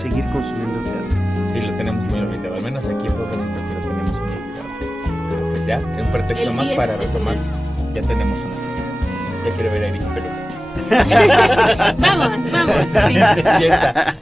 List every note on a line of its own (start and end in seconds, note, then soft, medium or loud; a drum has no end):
0.00 0.13 E4 soft
0.00 0.16 E4 medium
0.00 0.12 G4 soft
0.00 0.10 A#4 soft
0.00 0.11 F#5 medium
0.09 0.34 B1 medium
0.09 1.08 B2 medium
0.09 0.81 F#3 medium
0.09 0.82 G#3 medium
0.09 2.07 B3 medium
0.09 1.58 B3 soft
0.09 1.56 D#4 medium
0.09 0.82 D#4 medium
0.09 1.57 G#4 soft
0.09 6.01 G#5 medium
0.09 2.08 D#6 medium
0.09 kick medium
0.09 cross-stick medium
0.09 closed hi-hat medium
0.14 0.66 F#4 medium
0.14 1.59 F#5 medium
0.35 closed hi-hat soft
0.61 1.08 A#4 loud
0.61 closed hi-hat soft
0.85 1.31 F#3 medium
0.85 1.31 G#3 medium
0.85 1.31 D#4 medium
0.85 kick soft
0.85 cross-stick medium
0.85 closed hi-hat soft
1.08 2.07 F#2 medium
1.08 2.05 F#2 medium
1.08 1.16 A#4 medium
1.08 kick medium
1.08 closed hi-hat medium
1.14 1.90 G#4 loud
1.35 2.06 F#3 medium
1.35 2.06 G#3 medium
1.35 2.06 D#4 medium
1.35 closed hi-hat soft
1.59 2.09 D#4 soft
1.59 2.10 G#4 soft
1.59 2.10 B4 soft
1.59 2.11 F#5 soft
1.59 cross-stick medium
1.59 closed hi-hat soft
1.85 2.11 F#4 medium
1.85 kick soft
1.85 closed hi-hat soft
2.07 2.33 A#1 medium
2.07 3.06 A#2 medium
2.07 2.80 G#3 medium
2.07 4.02 D4 soft
2.07 4.03 A#4 soft
2.07 4.06 C5 medium
2.07 4.05 D6 medium
2.07 kick medium
2.07 closed hi-hat medium
2.11 2.80 C4 medium
2.11 2.81 D4 medium
2.11 2.57 F4 medium
2.11 4.04 C5 soft
2.11 4.05 G#5 medium
2.34 closed hi-hat soft
2.59 cross-stick medium
2.59 closed hi-hat soft
2.80 3.29 G#3 medium
2.80 2.91 G#4 medium
2.80 kick soft
2.80 closed hi-hat soft
2.84 3.29 C4 medium
2.84 3.29 D4 medium
2.90 3.16 G4 medium
3.08 4.03 F2 medium
3.08 4.05 F3 medium
3.08 kick medium
3.08 closed hi-hat medium
3.15 3.41 F4 medium
3.32 3.78 G#3 medium
3.32 3.78 C4 medium
3.32 3.79 D4 medium
3.32 cross-stick medium
3.32 closed hi-hat soft
3.40 3.89 G#4 medium
3.58 closed hi-hat soft
3.82 4.78 C#4 medium
3.82 4.78 G#4 medium
3.82 4.78 B4 medium
3.82 kick soft
3.82 closed hi-hat soft
3.88 4.10 G4 medium
4.04 5.99 C#4 soft
4.04 6.02 B4 medium
4.04 6.03 C#6 medium
4.04 kick medium
4.04 cross-stick medium
4.04 closed hi-hat medium
4.08 4.31 A1 medium
4.08 5.04 A3 medium
4.08 6.02 B4 soft
4.08 6.03 G#5 medium
4.12 4.62 G#4 medium
4.31 closed hi-hat soft
4.56 closed hi-hat soft
4.61 5.10 B4 loud
4.81 5.27 C#4 medium
4.81 5.27 G#4 medium
4.81 5.27 B4 medium
4.81 kick soft
4.81 cross-stick medium
4.81 closed hi-hat soft
5.06 6.01 E2 medium
5.06 6.03 E3 medium
5.06 5.36 A4 loud
5.06 kick medium
5.06 closed hi-hat medium
5.30 6.01 C#4 medium
5.30 6.01 G#4 medium
5.30 6.01 B4 medium
5.30 closed hi-hat soft
5.34 5.85 G#4 loud
5.55 cross-stick medium
5.55 closed hi-hat soft
5.80 kick soft
5.80 closed hi-hat soft
5.84 7.55 F#4 medium
6.01 6.28 F#1 medium
6.01 7.01 F#2 medium
6.01 6.75 E3 medium
6.01 6.75 A#3 medium
6.01 7.99 G#4 soft
6.01 7.97 D#5 medium
6.01 8.01 D#6 medium
6.01 kick medium
6.01 closed hi-hat medium
6.05 6.76 D#4 medium
6.05 8.00 E4 medium
6.05 7.99 A#4 soft
6.05 8.02 A#4 medium
6.05 8.01 G#5 medium
6.05 8.02 F#6 medium
6.29 closed hi-hat soft
6.55 cross-stick medium
6.55 closed hi-hat soft
6.79 7.25 E3 medium
6.79 7.25 A#3 medium
6.79 7.25 D#4 medium
6.79 kick soft
6.79 closed hi-hat soft
7.04 7.99 C#2 medium
7.04 8.00 C#3 medium
7.04 kick medium
7.04 closed hi-hat medium
7.28 7.74 E3 medium
7.28 7.75 A#3 medium
7.28 7.75 D#4 medium
7.28 cross-stick medium
7.28 closed hi-hat soft
7.53 7.99 F#5 medium
7.53 closed hi-hat soft
7.78 8.73 D#3 medium
7.78 8.74 A#3 medium
7.78 8.74 C#4 medium
7.78 kick soft
7.78 closed hi-hat soft
8.00 8.26 B1 medium
8.00 9.00 B2 medium
8.00 9.96 C#4 soft
8.00 9.97 A#4 soft
8.00 10.97 C#5 medium
8.00 9.98 A#5 medium
8.00 8.49 A#5 medium
8.00 9.99 D#6 medium
8.00 kick medium
8.00 cross-stick medium
8.00 closed hi-hat medium
8.04 9.98 B3 soft
8.04 8.50 A#4 loud
8.04 9.98 D#5 medium
8.28 closed hi-hat soft
8.52 9.07 A#4 medium
8.52 8.99 A#5 medium
8.52 closed hi-hat soft
8.77 9.23 D#3 medium
8.77 9.23 A#3 medium
8.77 9.23 C#4 medium
8.77 kick soft
8.77 cross-stick medium
8.77 closed hi-hat soft
9.01 9.98 F#2 medium
9.01 9.97 F#2 medium
9.01 9.33 B4 loud
9.01 9.28 B5 medium
9.01 kick medium
9.01 closed hi-hat medium
9.26 9.97 D#3 medium
9.26 9.97 A#3 medium
9.26 9.97 C#4 medium
9.26 9.53 A#5 medium
9.26 closed hi-hat soft
9.31 9.54 A#4 medium
9.51 9.98 G#5 medium
9.51 cross-stick medium
9.51 closed hi-hat soft
9.57 10.01 G#4 medium
9.76 kick soft
9.76 closed hi-hat soft
9.98 10.24 D#2 medium
9.98 10.97 D#3 medium
9.98 10.50 F#3 medium
9.98 10.50 C#4 medium
9.98 10.96 D#4 soft
9.98 10.98 C#5 soft
9.98 11.97 A#5 medium
9.98 10.99 F6 medium
9.98 kick medium
9.98 closed hi-hat medium
10.02 10.48 F#5 medium
10.02 11.00 F6 medium
10.06 10.57 F#4 medium
10.25 closed hi-hat soft
10.50 11.01 F5 medium
10.50 cross-stick medium
10.50 closed hi-hat soft
10.56 11.07 F4 medium
10.75 11.21 F#3 medium
10.75 11.21 C4 medium
10.75 11.21 E4 medium
10.75 kick soft
10.75 closed hi-hat soft
10.97 11.95 G#1 medium
10.97 11.96 G#2 medium
10.97 11.96 E4 soft
10.97 11.96 G#4 soft
10.97 11.98 C5 medium
10.97 11.97 C5 soft
10.97 11.98 E6 medium
10.97 kick medium
10.97 closed hi-hat medium
11.02 11.30 E4 medium
11.02 11.26 E5 medium
11.02 11.99 F#5 soft
11.24 11.71 F#3 medium
11.24 11.71 C4 medium
11.24 11.71 E4 medium
11.24 11.75 G#5 medium
11.24 cross-stick medium
11.24 closed hi-hat soft
11.29 11.76 G#4 medium
11.49 closed hi-hat soft
11.74 12.69 E3 medium
11.74 12.69 B3 medium
11.74 12.69 D#4 medium
11.74 kick soft
11.74 closed hi-hat soft
11.96 12.22 C#2 medium
11.96 12.96 C#3 medium
11.96 13.90 B3 medium
11.96 13.90 B3 soft
11.96 13.90 C#5 soft
11.96 13.90 D#5 medium
11.96 12.45 A#5 medium
11.96 13.90 D#6 medium
11.96 kick medium
11.96 cross-stick medium
11.96 closed hi-hat medium
12.01 13.90 E4 medium
12.01 12.46 A#4 loud
12.24 closed hi-hat soft
12.48 13.01 A#4 loud
12.48 12.94 A#5 medium
12.48 closed hi-hat soft
12.73 13.44 E3 medium
12.73 13.44 B3 medium
12.73 13.44 D#4 medium
12.73 kick soft
12.73 cross-stick medium
12.73 closed hi-hat soft
12.97 13.90 G#1 medium
12.97 13.90 G#2 medium
12.97 13.27 B4 loud
12.97 13.23 B5 medium
12.97 kick medium
12.97 closed hi-hat medium
13.23 13.52 A#4 medium
13.23 13.48 A#5 medium
13.23 closed hi-hat soft
13.47 13.90 E3 medium
13.47 13.90 B3 medium
13.47 13.90 D#4 medium
13.47 13.90 G#4 loud
13.47 13.90 G#5 medium
13.47 cross-stick medium
13.47 closed hi-hat soft
13.72 kick soft
13.72 closed hi-hat soft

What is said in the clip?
seguir consumiendo teatro. Sí, lo tenemos muy olvidado, al menos aquí en Puebla siento que lo tenemos muy olvidado. Pero pues ya, es un pretexto El más 10 para retomar. Ya tenemos una cita. Ya quiero ver a con peluca. vamos, vamos. Sí, sí. ya está.